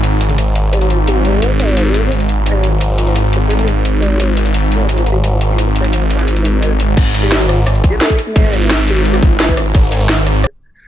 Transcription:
0.00 1.40 G#1 medium
0.00 closed hi-hat medium
0.21 closed hi-hat medium
0.29 closed hi-hat soft
0.38 closed hi-hat medium
0.55 closed hi-hat medium
0.73 closed hi-hat medium
0.81 closed hi-hat soft
0.90 closed hi-hat medium
1.08 closed hi-hat medium
1.25 closed hi-hat medium
1.42 6.95 G#1 medium
1.42 closed hi-hat medium
1.60 closed hi-hat medium
1.68 closed hi-hat soft
1.77 closed hi-hat medium
1.94 closed hi-hat medium
2.12 closed hi-hat medium
2.20 closed hi-hat soft
2.29 closed hi-hat medium
2.46 closed hi-hat medium
2.64 closed hi-hat medium
2.81 closed hi-hat medium
2.98 closed hi-hat medium
3.07 closed hi-hat soft
3.16 closed hi-hat medium
3.33 closed hi-hat medium
3.50 closed hi-hat medium
3.59 closed hi-hat soft
3.68 closed hi-hat medium
3.85 closed hi-hat medium
4.02 closed hi-hat medium
4.20 closed hi-hat medium
4.37 closed hi-hat medium
4.46 closed hi-hat soft
4.54 closed hi-hat medium
4.72 closed hi-hat medium
4.89 closed hi-hat loud
4.98 closed hi-hat soft
5.06 closed hi-hat medium
5.24 closed hi-hat medium
5.41 closed hi-hat medium
5.58 closed hi-hat loud
5.76 closed hi-hat medium
5.84 closed hi-hat soft
5.93 closed hi-hat medium
6.10 closed hi-hat medium
6.19 closed hi-hat soft
6.28 closed hi-hat loud
6.36 closed hi-hat soft
6.45 closed hi-hat medium
6.62 closed hi-hat medium
6.80 closed hi-hat medium
6.97 7.82 G#1 loud
6.97 kick loud
6.97 closed hi-hat loud
6.97 crash loud
7.14 closed hi-hat medium
7.23 closed hi-hat soft
7.32 snare loud
7.32 closed hi-hat medium
7.49 cross-stick soft
7.49 closed hi-hat medium
7.66 cross-stick medium
7.66 closed hi-hat loud
7.75 closed hi-hat soft
7.84 8.00 A#1 loud
7.84 kick loud
7.84 closed hi-hat medium
8.01 snare loud
8.01 closed hi-hat medium
8.10 kick medium
8.18 closed hi-hat medium
8.36 9.21 G#1 loud
8.36 kick loud
8.36 closed hi-hat loud
8.53 closed hi-hat medium
8.62 closed hi-hat soft
8.71 snare loud
8.71 closed hi-hat medium
8.88 closed hi-hat medium
8.97 closed hi-hat soft
9.05 closed hi-hat medium
9.14 cross-stick soft
9.14 closed hi-hat soft
9.23 9.73 G#1 loud
9.23 kick loud
9.23 closed hi-hat medium
9.40 snare loud
9.40 closed hi-hat medium
9.49 kick medium
9.57 cross-stick medium
9.57 closed hi-hat medium
9.75 10.47 G#1 loud
9.75 kick loud
9.75 closed hi-hat medium
9.92 closed hi-hat medium
10.01 closed hi-hat soft
10.09 snare loud
10.09 closed hi-hat medium
10.27 cross-stick soft
10.27 closed hi-hat medium

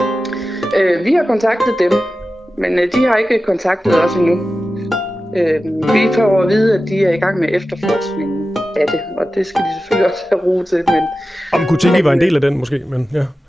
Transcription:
0.00 3.87 G#3 medium
0.00 3.88 C4 medium
0.00 1.90 G4 medium
0.00 0.57 C5 medium
0.63 1.60 D5 medium
1.60 1.90 C5 medium
1.91 3.84 C5 medium
1.91 2.92 D#5 medium
2.94 3.86 D5 medium
3.85 5.85 A2 soft
3.89 5.87 G3 soft
3.89 5.89 C4 soft
3.89 4.91 C5 medium
3.89 4.92 D#5 medium
3.97 5.90 D#4 soft
4.92 5.84 F5 medium
5.83 7.83 D3 soft
5.87 7.83 A3 soft
5.87 7.88 C4 medium
5.87 7.82 C5 medium
5.87 7.49 F#5 medium
5.94 7.89 F#4 medium
7.83 11.81 G3 soft
7.89 7.93 A#4 medium
7.89 7.93 D5 medium
7.94 9.90 A#4 soft
8.56 8.87 D#5 medium
8.88 9.54 F5 medium
9.56 9.88 G5 medium
9.91 11.82 A#4 medium
9.91 10.83 F5 medium
10.88 11.53 G5 loud
11.55 11.85 F#4 soft
11.55 11.87 C#5 medium
11.82 11.98 G#3 soft
11.82 11.98 B3 medium
11.82 11.98 F#4 medium
11.88 11.98 A#4 medium

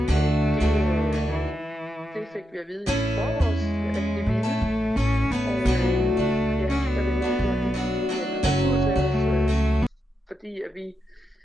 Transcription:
0.00 0.12 B3 medium
0.08 0.51 D2 loud
0.08 0.60 D3 medium
0.08 0.61 E3 medium
0.08 0.61 A3 medium
0.08 1.31 A3 loud
0.08 0.60 D4 medium
0.08 0.59 F#4 medium
0.60 1.44 D2 medium
0.60 1.14 D3 medium
0.60 1.11 E3 medium
0.60 1.13 A3 medium
0.60 1.13 D4 medium
0.60 1.13 F#4 medium
1.13 1.48 E3 medium
1.13 1.48 A3 medium
1.13 1.49 D4 medium
1.13 1.49 F#4 medium
1.32 2.32 E3 medium
2.86 3.30 A1 medium
2.86 3.39 A2 medium
2.86 3.39 E3 medium
2.86 3.40 A3 medium
2.86 3.40 C#4 medium
2.86 3.40 E4 medium
2.86 3.40 A4 loud
3.40 4.22 E2 medium
3.40 3.93 C#4 medium
3.40 3.92 E4 medium
3.58 4.30 G#3 medium
3.94 4.44 C#4 medium
3.94 4.43 E4 medium
4.26 4.55 A2 medium
4.26 4.98 A3 medium
4.43 4.96 A3 soft
4.43 4.97 C#4 soft
4.43 4.96 E4 medium
4.43 4.95 A4 medium
4.62 4.90 A1 medium
4.96 5.24 A1 loud
4.96 5.30 A3 medium
4.96 5.33 C#4 loud
4.96 5.31 C#4 medium
4.96 5.32 E4 medium
4.96 5.33 A4 medium
5.31 5.59 A1 medium
5.31 5.66 A3 medium
5.31 6.01 B3 loud
5.31 5.66 C#4 medium
5.31 5.67 E4 medium
5.31 5.67 A4 medium
5.65 6.08 B1 loud
5.65 6.18 B2 medium
5.65 6.18 F#3 medium
5.65 6.18 A3 medium
5.65 6.18 D4 medium
5.65 6.16 F#4 medium
6.00 6.69 A3 loud
6.17 7.18 C#2 medium
6.17 6.70 A3 soft
6.17 6.70 D4 medium
6.17 6.69 F#4 medium
6.70 7.22 F#3 medium
6.70 7.22 A3 medium
6.70 6.89 C#4 medium
6.70 7.23 D4 medium
6.70 7.21 F#4 medium
6.87 8.09 B3 medium
7.22 7.74 A3 medium
7.22 7.75 D4 soft
7.22 7.74 F#4 medium
7.39 7.96 B1 medium
7.74 8.08 F#3 medium
7.74 8.09 A3 medium
7.74 8.10 D4 medium
7.74 8.10 F#4 medium
8.09 8.42 F#3 medium
8.09 8.43 A3 medium
8.09 8.45 D4 medium
8.09 8.44 F#4 medium
8.43 8.86 F#1 loud
8.43 8.95 F#2 medium
8.43 8.96 C#3 loud
8.43 8.96 F#3 loud
8.43 8.96 A3 loud
8.43 8.96 C#4 medium
8.43 8.94 F#4 loud
8.95 9.78 C#2 loud
8.95 9.47 F#3 medium
8.95 9.48 A3 medium
8.95 9.48 C#4 medium
8.95 9.48 F#4 medium
9.13 9.84 A3 medium
9.48 9.87 F#3 medium
9.48 9.87 A3 medium
9.48 9.87 C#4 medium
9.48 9.87 F#4 medium
9.82 9.87 F#2 loud
9.82 9.87 B3 medium

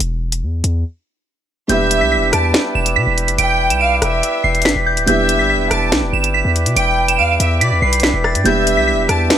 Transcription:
0.00 0.44 E1 loud
0.00 closed hi-hat medium
0.32 closed hi-hat medium
0.43 0.63 E2 medium
0.64 0.84 E2 loud
0.64 closed hi-hat medium
1.68 2.03 E1 loud
1.68 5.03 G3 medium
1.68 5.03 B3 medium
1.68 5.04 D4 medium
1.68 8.42 E4 medium
1.68 5.04 E4 medium
1.68 5.04 G4 medium
1.68 8.42 B4 medium
1.68 9.37 D5 medium
1.68 2.29 E5 loud
1.68 9.37 G5 medium
1.68 1.99 G6 medium
1.68 closed hi-hat medium
1.91 closed hi-hat medium
2.01 2.19 B1 loud
2.01 2.10 B6 medium
2.12 2.30 B6 medium
2.17 2.32 E1 loud
2.33 2.53 E2 loud
2.33 2.53 A5 medium
2.33 2.51 D7 medium
2.33 cross-stick medium
2.33 closed hi-hat medium
2.54 finger snap loud
2.54 snare loud
2.54 closed hi-hat medium
2.75 2.98 E1 loud
2.75 2.93 E7 medium
2.86 closed hi-hat medium
2.96 3.06 B2 loud
2.96 3.36 B6 medium
3.07 3.30 E1 loud
3.18 closed hi-hat medium
3.28 3.38 F1 loud
3.28 closed hi-hat medium
3.38 3.72 E1 loud
3.38 3.78 G5 loud
3.38 3.68 D7 loud
3.38 closed hi-hat medium
3.70 4.00 B1 loud
3.70 3.79 E7 medium
3.70 closed hi-hat medium
3.81 4.01 F5 medium
3.81 4.20 D7 medium
4.02 4.22 E1 loud
4.02 4.62 E5 medium
4.02 cross-stick loud
4.02 closed hi-hat medium
4.23 closed hi-hat medium
4.44 4.67 E1 loud
4.44 4.62 C7 medium
4.55 closed hi-hat soft
4.62 4.75 G1 loud
4.62 4.84 B6 medium
4.62 snare loud
4.62 closed hi-hat medium
4.66 finger snap loud
4.66 closed hi-hat medium
4.76 4.98 E1 loud
4.86 5.05 G6 medium
4.97 5.07 D1 loud
4.97 closed hi-hat medium
5.06 5.41 E1 loud
5.06 8.41 G3 medium
5.06 8.41 B3 medium
5.06 8.42 D4 medium
5.06 8.42 E4 medium
5.06 8.42 G4 medium
5.06 5.67 E5 loud
5.06 5.37 G6 loud
5.06 closed hi-hat medium
5.29 closed hi-hat medium
5.39 5.57 G1 loud
5.39 5.48 B6 medium
5.50 5.68 B6 medium
5.55 5.70 E1 loud
5.71 5.94 E1 loud
5.71 5.91 A5 medium
5.71 5.89 D7 medium
5.71 cross-stick loud
5.71 closed hi-hat medium
5.92 6.04 B1 loud
5.92 finger snap medium
5.92 snare loud
5.92 closed hi-hat medium
6.03 6.13 E1 loud
6.13 6.44 G1 loud
6.13 6.32 E7 medium
6.24 closed hi-hat medium
6.34 6.74 B6 medium
6.45 6.67 E2 loud
6.56 closed hi-hat medium
6.66 6.76 B2 loud
6.66 closed hi-hat medium
6.77 7.20 E1 loud
6.77 7.16 G5 loud
6.77 7.06 D7 loud
6.77 closed hi-hat medium
7.08 7.17 E7 medium
7.08 closed hi-hat medium
7.19 7.39 E2 loud
7.19 7.39 F5 medium
7.19 7.58 D7 medium
7.40 7.63 E2 loud
7.40 7.60 E5 medium
7.40 closed hi-hat medium
7.61 7.73 B2 loud
7.61 7.81 D5 medium
7.61 7.79 B6 medium
7.61 closed hi-hat medium
7.72 7.82 E2 loud
7.82 8.13 B1 loud
7.82 8.02 B4 medium
7.82 8.00 C7 medium
7.93 closed hi-hat medium
8.00 8.22 B6 medium
8.00 snare loud
8.00 closed hi-hat medium
8.04 finger snap loud
8.04 closed hi-hat soft
8.14 8.36 E1 loud
8.24 8.43 A6 medium
8.24 cross-stick medium
8.35 8.45 G2 loud
8.35 closed hi-hat medium
8.44 8.79 E1 loud
8.44 9.37 G3 medium
8.44 9.37 B3 medium
8.44 9.37 D4 medium
8.44 9.37 E4 medium
8.44 9.37 G4 medium
8.44 9.37 B4 medium
8.44 9.05 E5 loud
8.44 8.75 G6 medium
8.44 closed hi-hat medium
8.67 closed hi-hat medium
8.77 8.95 B1 loud
8.77 8.86 B6 medium
8.88 9.06 B6 medium
8.93 9.08 E1 loud
9.09 9.29 E2 loud
9.09 9.29 A5 medium
9.09 9.27 D7 medium
9.09 cross-stick medium
9.09 closed hi-hat medium
9.30 finger snap medium
9.30 snare loud
9.30 closed hi-hat medium

